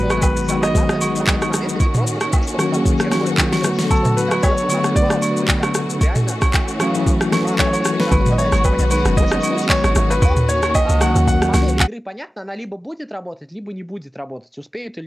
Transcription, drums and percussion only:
0.10 cross-stick medium
0.10 high agogo medium
0.10 shaker soft
0.22 kick medium
0.22 low woodblock medium
0.22 shaker medium
0.37 shaker medium
0.49 high agogo medium
0.49 shaker medium
0.63 cross-stick medium
0.63 shaker medium
0.75 kick loud
0.75 shaker medium
0.89 cross-stick loud
0.89 shaker soft
1.01 high agogo medium
1.01 shaker medium
1.16 shaker soft
1.27 kick medium
1.27 clap loud
1.27 low woodblock medium
1.27 shaker medium
1.42 cross-stick medium
1.42 high agogo medium
1.42 shaker medium
1.53 cross-stick medium
1.53 shaker loud
1.69 shaker medium
1.80 kick loud
1.80 high agogo medium
1.80 shaker medium
1.94 mid tom loud
1.94 shaker medium
2.07 shaker loud
2.21 cross-stick medium
2.21 high agogo medium
2.21 shaker soft
2.33 kick loud
2.33 low woodblock medium
2.33 shaker medium
2.47 shaker medium
2.59 cross-stick medium
2.59 high agogo medium
2.59 shaker medium
2.74 shaker soft
2.86 kick loud
2.86 shaker medium
3.00 cross-stick loud
3.00 shaker soft
3.12 cross-stick medium
3.12 snare medium
3.12 high agogo medium
3.12 shaker medium
3.26 shaker soft
3.38 kick medium
3.38 clap loud
3.38 low woodblock medium
3.38 shaker medium
3.52 snare medium
3.52 high agogo medium
3.52 shaker medium
3.64 cross-stick loud
3.64 shaker loud
3.79 snare medium
3.79 shaker medium
3.91 kick loud
3.91 high agogo medium
3.91 shaker medium
4.05 mid tom loud
4.05 shaker medium
4.18 shaker loud
4.31 cross-stick medium
4.31 high agogo medium
4.31 shaker soft
4.43 kick loud
4.43 low woodblock medium
4.43 shaker medium
4.58 shaker medium
4.70 high agogo medium
4.70 shaker medium
4.84 cross-stick medium
4.84 shaker medium
4.96 kick loud
4.96 shaker medium
5.10 cross-stick loud
5.10 shaker soft
5.22 high agogo medium
5.22 shaker medium
5.37 shaker soft
5.48 kick medium
5.48 clap loud
5.48 low woodblock medium
5.48 shaker medium
5.63 cross-stick loud
5.63 high agogo medium
5.63 shaker medium
5.74 cross-stick medium
5.74 shaker loud
5.90 shaker medium
6.01 kick loud
6.01 high agogo medium
6.01 shaker medium
6.15 mid tom medium
6.15 shaker medium
6.28 shaker loud
6.42 kick medium
6.42 cross-stick medium
6.42 high agogo medium
6.42 shaker soft
6.54 kick loud
6.54 clap medium
6.54 low woodblock medium
6.54 shaker medium
6.68 shaker medium
6.80 cross-stick medium
6.80 high agogo medium
6.80 shaker medium
6.95 shaker medium
7.06 kick loud
7.06 shaker medium
7.21 cross-stick loud
7.21 shaker soft
7.32 cross-stick medium
7.32 snare medium
7.32 high agogo medium
7.32 shaker medium
7.47 shaker soft
7.59 kick medium
7.59 clap loud
7.59 low woodblock medium
7.59 shaker medium
7.73 high agogo medium
7.73 shaker medium
7.85 cross-stick loud
7.85 shaker loud
8.00 snare medium
8.11 kick loud
8.11 high agogo medium
8.11 shaker medium
8.26 mid tom loud
8.26 shaker medium
8.39 shaker loud
8.52 cross-stick medium
8.52 high agogo medium
8.52 shaker soft
8.64 kick medium
8.64 low woodblock medium
8.64 shaker medium
8.79 shaker medium
8.91 high agogo medium
8.91 shaker medium
9.05 cross-stick medium
9.05 shaker medium
9.17 kick loud
9.17 shaker medium
9.31 cross-stick loud
9.31 shaker soft
9.43 high agogo medium
9.43 shaker medium
9.58 shaker soft
9.69 kick medium
9.69 clap loud
9.69 low woodblock medium
9.69 shaker medium
9.84 cross-stick loud
9.84 high agogo medium
9.84 shaker medium
9.95 cross-stick medium
9.95 shaker loud
10.11 shaker medium
10.22 kick loud
10.22 high agogo medium
10.22 shaker medium
10.36 mid tom loud
10.36 shaker medium
10.49 shaker loud
10.63 cross-stick medium
10.63 high agogo medium
10.63 shaker soft
10.75 kick medium
10.75 low woodblock medium
10.75 shaker medium
10.89 shaker medium
11.01 cross-stick medium
11.01 high agogo medium
11.01 shaker medium
11.16 shaker medium
11.28 kick loud
11.28 shaker medium
11.42 cross-stick loud
11.42 shaker soft
11.54 cross-stick medium
11.54 snare medium
11.54 high agogo medium
11.54 shaker medium
11.68 shaker soft
11.80 kick medium
11.80 clap loud
11.80 low woodblock medium
11.80 shaker medium

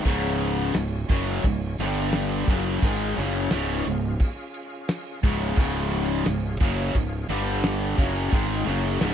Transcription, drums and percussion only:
0.05 kick loud
0.05 crash loud
0.05 crash medium
0.41 crash medium
0.74 snare medium
0.74 crash medium
1.10 kick loud
1.10 crash medium
1.43 kick medium
1.43 crash medium
1.78 crash medium
2.12 snare loud
2.12 crash medium
2.48 kick loud
2.48 crash medium
2.82 kick loud
2.82 crash medium
3.17 crash medium
3.50 snare loud
3.50 crash medium
3.85 crash medium
4.20 kick loud
4.20 crash medium
4.54 crash medium
4.88 snare loud
4.88 crash medium
5.23 kick loud
5.23 crash medium
5.40 snare soft
5.56 kick loud
5.56 crash loud
5.92 snare soft
5.92 crash medium
6.26 snare loud
6.26 crash medium
6.60 kick loud
6.60 crash medium
6.95 kick medium
6.95 crash medium
7.30 crash medium
7.63 snare loud
7.63 crash medium
7.98 kick loud
7.98 crash medium
8.32 kick loud
8.32 crash medium
8.66 snare soft
8.66 crash medium
9.01 snare loud
9.01 crash medium

